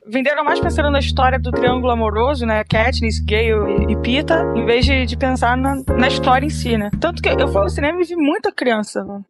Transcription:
0.47 grand piano C#4 F4 G#4 A#4
0.63 upright bass D#2
1.53 grand piano C#4 F4 G#4 A#4
1.67 upright bass D#2
2.72 upright bass D#2
3.62 grand piano C#4 F4 G#4 A#4
3.78 upright bass D#2
4.30 grand piano C#4 F4 G#4 A#4
4.82 upright bass D#2
5.87 upright bass D#2, grand piano C#4 F4 G#4 C5
6.93 upright bass D#2
7.30 grand piano C#4 F4 G4 A#4

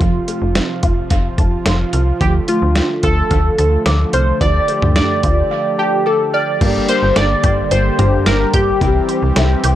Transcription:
Already playing: analog synth pad C3 F3 F4, analog polysynth F4
0.01 fm bass F1, synth arpeggio sound F3, kick, closed hi-hat
0.28 synth arpeggio sound A3, closed hi-hat
0.42 fm bass F1
0.55 synth arpeggio sound C4, snare, closed hi-hat
0.83 fm bass F1, synth arpeggio sound F4, kick, closed hi-hat
1.10 fm bass F1, synth arpeggio sound F5, kick, closed hi-hat
1.38 fm bass F1, synth arpeggio sound A5, kick, closed hi-hat
1.66 fm bass F1, synth arpeggio sound C6, snare, closed hi-hat
1.93 fm bass C2, synth arpeggio sound F6, closed hi-hat
2.21 fm bass D2, analog synth pad D3 A3, synth arpeggio sound F3, analog polysynth G4, kick, closed hi-hat
2.48 synth arpeggio sound A3, analog polysynth F4, closed hi-hat
2.62 fm bass D2
2.75 synth arpeggio sound D4, snare, closed hi-hat
3.03 fm bass D2, synth arpeggio sound F4, analog polysynth A4, kick, closed hi-hat
3.31 fm bass D2, synth arpeggio sound F5, kick, closed hi-hat
3.58 fm bass D2, synth arpeggio sound A5, closed hi-hat
3.86 fm bass D2, synth arpeggio sound D6, snare, closed hi-hat
4.13 fm bass C2, analog polysynth C5, synth arpeggio sound F6, closed hi-hat
4.41 fm bass D2, synth arpeggio sound F3, analog synth pad G4, analog polysynth D5, kick, closed hi-hat
4.68 synth arpeggio sound A3, closed hi-hat
4.82 fm bass D2, mid tom
4.96 synth arpeggio sound D4, analog polysynth D5, snare, closed hi-hat
5.23 fm bass D2, synth arpeggio sound F4, kick, closed hi-hat
5.51 synth arpeggio sound F5
5.79 analog polysynth G4, synth arpeggio sound A5
6.06 analog polysynth A4, synth arpeggio sound D6
6.34 analog polysynth D5, synth arpeggio sound F6
6.61 fm bass G1, analog synth pad D3 G3 G4, synth arpeggio sound G3, synth keys A#3 D4 G4, kick, closed hi-hat, crash
6.89 synth arpeggio sound A#3, analog polysynth C5, closed hi-hat
7.03 fm bass G1
7.16 fm bass G1, synth arpeggio sound D4, analog polysynth D5, snare, closed hi-hat
7.44 fm bass G1, synth arpeggio sound G4, kick, closed hi-hat
7.71 fm bass G1, analog polysynth C5, closed hi-hat
7.99 fm bass G1, synth keys A#3 D4 G4, synth arpeggio sound A#5, closed hi-hat, mid tom
8.26 fm bass G1, analog polysynth A#4, synth arpeggio sound D6, snare, closed hi-hat
8.54 fm bass G1, analog polysynth G4, synth arpeggio sound G6, kick, closed hi-hat
8.81 fm bass C2, analog synth pad E3 C4, synth arpeggio sound G3, synth keys C4 E4 G4, kick, closed hi-hat
9.09 synth arpeggio sound C4, closed hi-hat
9.22 fm bass C2
9.36 fm bass C2, synth arpeggio sound E4, snare, closed hi-hat
9.64 fm bass C2, synth arpeggio sound G4, closed hi-hat

